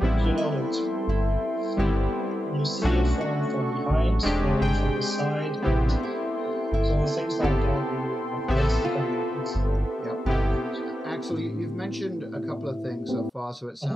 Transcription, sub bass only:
0.02 A1
1.07 G1
1.78 G1
2.84 B1
3.90 A1
4.25 E1
4.61 G1
5.66 A1
6.72 G1
7.43 G1
8.49 A1
9.55 G1
10.25 G1

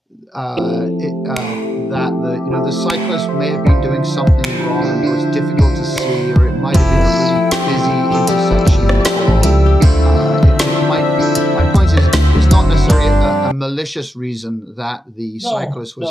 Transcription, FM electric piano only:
0.57 F3 C4 E4 G4
0.61 A4
1.95 F3 C4 E4 G4
1.99 A4
2.49 F3 C4 E4 G4
2.53 A4
3.13 E5
3.29 C5
3.51 G4
3.65 D3 D4 E4 F4
3.69 C5
4.80 D3 D4 E4 F4
4.85 G4
5.02 D3 D4 E4 F4
5.07 C5
5.57 D3 D4 E4 F4
5.62 C5
5.96 D3 D4 E4 F#4
6.00 C5
6.73 F3 C4 E4 G4
6.77 A4
8.10 F3 C4 E4 G4
8.15 A4
8.65 F3 C4 E4 G4
8.69 A4
9.42 F3 C4 E4 G4
9.46 A4
9.80 D3 D4 E4 F4
9.85 C5
11.18 D3 D4 E4 F4
11.22 A4
12.50 D3 D4 E4 F#4
12.54 C5
12.88 G3 D4 F4 A4
12.92 C5

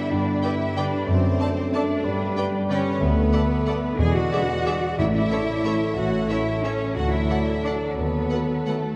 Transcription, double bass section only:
0.10 G2
1.08 F#2
2.04 G2
3.01 D2
3.99 E2
4.99 A1
5.96 A1
6.95 D2
7.97 D#2

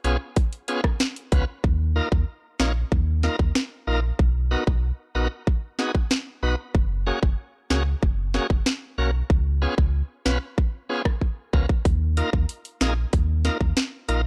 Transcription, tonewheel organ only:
0.04 B3 C#4 F4 G#4
0.68 B3 C#4 F4 G#4
1.32 B3 C#4 F4 B4
1.96 A#3 D#4 F4 A#4
2.60 A#3 D#4 F4 C#5
3.23 A#3 D#4 F4 A#4
3.87 A#3 D#4 F4 A#4
4.51 B3 D#4 F#4 A#4
5.15 B3 D#4 F#4 A#4
5.79 B3 D#4 F#4 G#4
6.43 B3 D#4 F#4 B4
7.07 A#3 C#4 F#4 G#4
7.70 A#3 C#4 F#4 G#4
8.34 A#3 C#4 F#4 G#4
8.98 A#3 C#4 F#4 A#4
9.62 B3 C#4 F4 G#4
10.25 B3 C#4 F4 B4
10.89 B3 C#4 F4 G#4
11.53 B3 C#4 F4 A#4
12.17 A#3 D#4 F4 A#4
12.81 A#3 D#4 F4 G#4
13.45 A#3 D#4 F4 A#4
14.08 A#3 D#4 F4 A#4

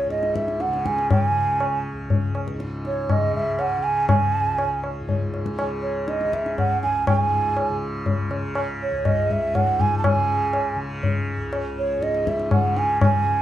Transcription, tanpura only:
Already playing: C#2 C#3
0.06 G#2
0.68 C#3
1.30 C#3
1.93 C#2
2.54 G#2
3.16 C#3
3.77 C#3
4.39 C#2
5.00 G#2
5.62 C#3
6.24 C#3
6.85 C#2
7.07 G#2
7.70 C#3
8.29 C#3
8.91 C#2
9.53 G#2
10.14 C#3
10.76 C#3
11.37 C#2
11.98 G#2
12.60 C#3
13.23 C#3

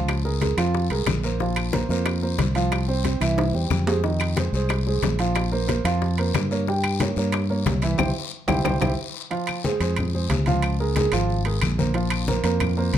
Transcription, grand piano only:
Already playing: F3 F4 F5
0.25 G#3 G#4 A#4
0.41 G#3 G#4 A#4
0.57 F3 F4 F5
0.90 G#3 G#4 A#4
1.24 A#3 A#4 C5
1.40 F3 F4 F5
1.73 A#3 A#4 C5
1.90 A#3 A#4 C5
2.23 A#3 A#4 C5
2.55 F3 F4 F5
2.88 C4 C5
3.04 C4 C5
3.21 E3 E4 E5
3.54 G3 G4 C5
3.87 G#3 G#4 C5
4.04 D#3 D#4 D#5
4.37 G#3 G#4 C5
4.54 G#3 G#4 C5
4.87 G#3 G#4 C5
5.19 F3 F4 F5
5.52 A#3 A#4 C5
5.67 A#3 A#4 C5
5.85 F3 F4 F5
6.19 A#3 A#4 C5
6.51 A#3 A#4 C#5
6.68 G3 G4 G5
7.01 A#3 A#4 C#5
7.18 A#3 A#4 C#5
7.50 A#3 A#4 C#5
7.82 E3 E4 E5
7.98 E4 G4 C5
8.48 E4 G4 C5
8.64 E4 G4 C5
8.81 E4 G4 C5
9.30 F3 F4 F5
9.65 G#3 G#4 C5
9.81 G#3 G#4 C5
10.14 G#3 G#4 C5
10.47 F3 F4 F5
10.80 G#3 G#4 A#4
10.96 G#3 G#4 A#4
11.12 F3 F4 F5
11.46 G#3 G#4 A#4
11.78 A#3 A#4 C5
11.94 F3 F4 F5
12.28 A#3 A#4 C5
12.44 A#3 A#4 C5
12.77 A#3 A#4 C5

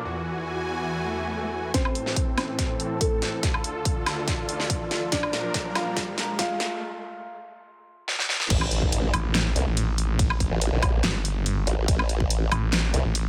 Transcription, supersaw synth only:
0.05 E2 E3 F#4 G#5
1.74 A2 E3 A4
3.43 D2 D3 F4
5.12 A#2 F3 D4 A#4

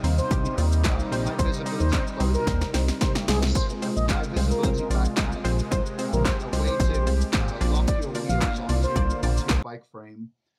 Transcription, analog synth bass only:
0.04 D#2
0.31 C2
0.58 D#2
0.85 C2
1.12 A#1
1.39 C2
1.80 D#2
2.20 C2
2.47 D#2
2.74 C2
3.01 C2
3.28 C2
3.97 A#1
4.36 C2
4.63 C2
4.90 A#1
5.18 C2
5.45 A#1
5.72 C2
6.13 A#1
6.53 C2
6.80 A#1
7.07 C2
7.34 G#1
7.61 A#1
8.29 A#1
8.69 C2
8.96 C2
9.23 A#1
9.50 C2

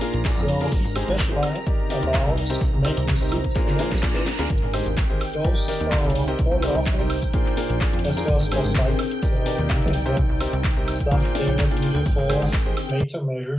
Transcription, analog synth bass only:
0.14 A#1
0.37 F2
0.72 G#1
0.85 G#1
1.08 G#1
2.03 D#2
2.26 C2
2.61 C2
2.73 C2
2.97 C2
3.92 A#1
4.39 D2
4.50 G#1
4.62 G#1
4.86 G#1
5.81 D#2
6.04 C2
6.39 C2
6.51 C2
6.75 C2
7.70 A#1
7.93 F2
8.28 G#1
8.40 G#1
8.64 G#1
9.59 D#2
9.82 C2
10.17 C2
10.29 C2
10.53 C2
11.47 A#1
11.95 D2
12.06 G#1
12.18 G#1
12.42 G#1

